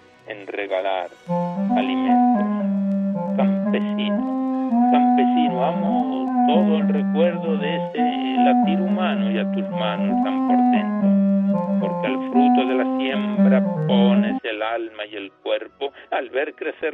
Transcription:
0, 0, Header, 1, 2, 480
1, 0, Start_track
1, 0, Tempo, 524934
1, 695, Time_signature, 2, 2, 24, 8
1, 13157, End_track
2, 0, Start_track
2, 0, Title_t, "Bass clarinet"
2, 0, Program_c, 0, 71
2, 1180, Note_on_c, 0, 53, 86
2, 1429, Note_on_c, 0, 55, 73
2, 1443, Note_off_c, 0, 53, 0
2, 1542, Note_off_c, 0, 55, 0
2, 1546, Note_on_c, 0, 59, 78
2, 1663, Note_on_c, 0, 60, 98
2, 1677, Note_off_c, 0, 59, 0
2, 1904, Note_on_c, 0, 59, 87
2, 1918, Note_off_c, 0, 60, 0
2, 2145, Note_on_c, 0, 56, 84
2, 2158, Note_off_c, 0, 59, 0
2, 2385, Note_on_c, 0, 55, 70
2, 2399, Note_off_c, 0, 56, 0
2, 2860, Note_off_c, 0, 55, 0
2, 2876, Note_on_c, 0, 53, 72
2, 2987, Note_on_c, 0, 55, 66
2, 3001, Note_off_c, 0, 53, 0
2, 3096, Note_off_c, 0, 55, 0
2, 3102, Note_on_c, 0, 55, 78
2, 3322, Note_off_c, 0, 55, 0
2, 3341, Note_on_c, 0, 56, 77
2, 3822, Note_on_c, 0, 60, 100
2, 3835, Note_off_c, 0, 56, 0
2, 4295, Note_off_c, 0, 60, 0
2, 4301, Note_on_c, 0, 59, 93
2, 5013, Note_on_c, 0, 53, 79
2, 5026, Note_off_c, 0, 59, 0
2, 5245, Note_on_c, 0, 55, 72
2, 5259, Note_off_c, 0, 53, 0
2, 5276, Note_on_c, 0, 53, 54
2, 5290, Note_off_c, 0, 55, 0
2, 5323, Note_on_c, 0, 55, 61
2, 5337, Note_off_c, 0, 53, 0
2, 5387, Note_on_c, 0, 59, 83
2, 5401, Note_off_c, 0, 55, 0
2, 5506, Note_on_c, 0, 60, 85
2, 5520, Note_off_c, 0, 59, 0
2, 5737, Note_on_c, 0, 59, 82
2, 5751, Note_off_c, 0, 60, 0
2, 5972, Note_off_c, 0, 59, 0
2, 5978, Note_on_c, 0, 56, 83
2, 6221, Note_on_c, 0, 55, 70
2, 6235, Note_off_c, 0, 56, 0
2, 6699, Note_on_c, 0, 53, 71
2, 6713, Note_off_c, 0, 55, 0
2, 6817, Note_off_c, 0, 53, 0
2, 6825, Note_on_c, 0, 55, 69
2, 6938, Note_on_c, 0, 53, 82
2, 6951, Note_off_c, 0, 55, 0
2, 7176, Note_off_c, 0, 53, 0
2, 7294, Note_on_c, 0, 59, 78
2, 7410, Note_on_c, 0, 60, 95
2, 7424, Note_off_c, 0, 59, 0
2, 7655, Note_on_c, 0, 59, 84
2, 7668, Note_off_c, 0, 60, 0
2, 7893, Note_on_c, 0, 55, 80
2, 7906, Note_off_c, 0, 59, 0
2, 8127, Note_on_c, 0, 56, 69
2, 8141, Note_off_c, 0, 55, 0
2, 8379, Note_on_c, 0, 55, 72
2, 8393, Note_off_c, 0, 56, 0
2, 8857, Note_off_c, 0, 55, 0
2, 8878, Note_on_c, 0, 53, 77
2, 9121, Note_on_c, 0, 55, 65
2, 9135, Note_off_c, 0, 53, 0
2, 9228, Note_on_c, 0, 59, 81
2, 9242, Note_off_c, 0, 55, 0
2, 9355, Note_on_c, 0, 60, 102
2, 9368, Note_off_c, 0, 59, 0
2, 9592, Note_on_c, 0, 59, 90
2, 9606, Note_off_c, 0, 60, 0
2, 9830, Note_on_c, 0, 56, 87
2, 9843, Note_off_c, 0, 59, 0
2, 10062, Note_off_c, 0, 56, 0
2, 10074, Note_on_c, 0, 55, 81
2, 10511, Note_off_c, 0, 55, 0
2, 10546, Note_on_c, 0, 53, 74
2, 10666, Note_on_c, 0, 55, 73
2, 10679, Note_off_c, 0, 53, 0
2, 10796, Note_on_c, 0, 53, 77
2, 10810, Note_off_c, 0, 55, 0
2, 11026, Note_off_c, 0, 53, 0
2, 11036, Note_on_c, 0, 60, 74
2, 11249, Note_off_c, 0, 60, 0
2, 11280, Note_on_c, 0, 59, 89
2, 11523, Note_on_c, 0, 60, 92
2, 11537, Note_off_c, 0, 59, 0
2, 11990, Note_off_c, 0, 60, 0
2, 11998, Note_on_c, 0, 56, 71
2, 12211, Note_off_c, 0, 56, 0
2, 12227, Note_on_c, 0, 55, 96
2, 12477, Note_on_c, 0, 53, 80
2, 12490, Note_off_c, 0, 55, 0
2, 12583, Note_on_c, 0, 51, 76
2, 12597, Note_off_c, 0, 53, 0
2, 12700, Note_on_c, 0, 55, 87
2, 12714, Note_off_c, 0, 51, 0
2, 12942, Note_on_c, 0, 56, 79
2, 12956, Note_off_c, 0, 55, 0
2, 13060, Note_off_c, 0, 56, 0
2, 13067, Note_on_c, 0, 60, 80
2, 13157, Note_off_c, 0, 60, 0
2, 13157, End_track
0, 0, End_of_file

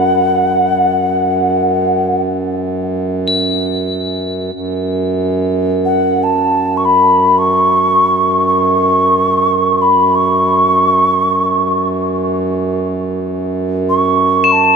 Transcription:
0, 0, Header, 1, 4, 480
1, 0, Start_track
1, 0, Key_signature, 3, "minor"
1, 0, Tempo, 500000
1, 14163, End_track
2, 0, Start_track
2, 0, Title_t, "Crotales"
2, 0, Program_c, 0, 9
2, 3144, Note_on_c, 0, 107, 45
2, 4845, Note_off_c, 0, 107, 0
2, 13862, Note_on_c, 0, 100, 56
2, 14163, Note_off_c, 0, 100, 0
2, 14163, End_track
3, 0, Start_track
3, 0, Title_t, "Ocarina"
3, 0, Program_c, 1, 79
3, 0, Note_on_c, 1, 78, 74
3, 2130, Note_off_c, 1, 78, 0
3, 5618, Note_on_c, 1, 78, 62
3, 5984, Note_on_c, 1, 81, 71
3, 5998, Note_off_c, 1, 78, 0
3, 6501, Note_on_c, 1, 85, 54
3, 6515, Note_off_c, 1, 81, 0
3, 6575, Note_on_c, 1, 83, 74
3, 6589, Note_off_c, 1, 85, 0
3, 7085, Note_on_c, 1, 85, 93
3, 7099, Note_off_c, 1, 83, 0
3, 8128, Note_off_c, 1, 85, 0
3, 8133, Note_on_c, 1, 85, 81
3, 9422, Note_on_c, 1, 83, 68
3, 9436, Note_off_c, 1, 85, 0
3, 9744, Note_on_c, 1, 85, 80
3, 9759, Note_off_c, 1, 83, 0
3, 11410, Note_off_c, 1, 85, 0
3, 13338, Note_on_c, 1, 85, 83
3, 13937, Note_on_c, 1, 81, 93
3, 13952, Note_off_c, 1, 85, 0
3, 14163, Note_off_c, 1, 81, 0
3, 14163, End_track
4, 0, Start_track
4, 0, Title_t, "Harmonium"
4, 0, Program_c, 2, 20
4, 0, Note_on_c, 2, 42, 55
4, 4327, Note_off_c, 2, 42, 0
4, 4341, Note_on_c, 2, 42, 57
4, 14163, Note_off_c, 2, 42, 0
4, 14163, End_track
0, 0, End_of_file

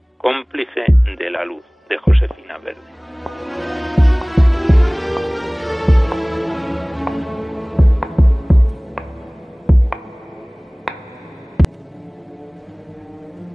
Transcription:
0, 0, Header, 1, 2, 480
1, 0, Start_track
1, 0, Tempo, 476190
1, 889, Time_signature, 4, 2, 24, 8
1, 11740, End_track
2, 0, Start_track
2, 0, Title_t, "Drums"
2, 889, Note_on_c, 9, 36, 106
2, 990, Note_off_c, 9, 36, 0
2, 1369, Note_on_c, 9, 26, 88
2, 1470, Note_off_c, 9, 26, 0
2, 2089, Note_on_c, 9, 36, 92
2, 2190, Note_off_c, 9, 36, 0
2, 2326, Note_on_c, 9, 26, 97
2, 2427, Note_off_c, 9, 26, 0
2, 3288, Note_on_c, 9, 26, 96
2, 3389, Note_off_c, 9, 26, 0
2, 4009, Note_on_c, 9, 36, 94
2, 4110, Note_off_c, 9, 36, 0
2, 4248, Note_on_c, 9, 26, 96
2, 4348, Note_off_c, 9, 26, 0
2, 4410, Note_on_c, 9, 36, 100
2, 4511, Note_off_c, 9, 36, 0
2, 4730, Note_on_c, 9, 36, 116
2, 4831, Note_off_c, 9, 36, 0
2, 5209, Note_on_c, 9, 26, 98
2, 5310, Note_off_c, 9, 26, 0
2, 5929, Note_on_c, 9, 36, 92
2, 6030, Note_off_c, 9, 36, 0
2, 6168, Note_on_c, 9, 26, 95
2, 6269, Note_off_c, 9, 26, 0
2, 7129, Note_on_c, 9, 26, 100
2, 7229, Note_off_c, 9, 26, 0
2, 7850, Note_on_c, 9, 36, 94
2, 7951, Note_off_c, 9, 36, 0
2, 8091, Note_on_c, 9, 26, 104
2, 8192, Note_off_c, 9, 26, 0
2, 8250, Note_on_c, 9, 36, 106
2, 8351, Note_off_c, 9, 36, 0
2, 8570, Note_on_c, 9, 36, 108
2, 8671, Note_off_c, 9, 36, 0
2, 9049, Note_on_c, 9, 26, 99
2, 9149, Note_off_c, 9, 26, 0
2, 9769, Note_on_c, 9, 36, 94
2, 9869, Note_off_c, 9, 36, 0
2, 10004, Note_on_c, 9, 26, 91
2, 10105, Note_off_c, 9, 26, 0
2, 10964, Note_on_c, 9, 26, 89
2, 11065, Note_off_c, 9, 26, 0
2, 11688, Note_on_c, 9, 36, 93
2, 11740, Note_off_c, 9, 36, 0
2, 11740, End_track
0, 0, End_of_file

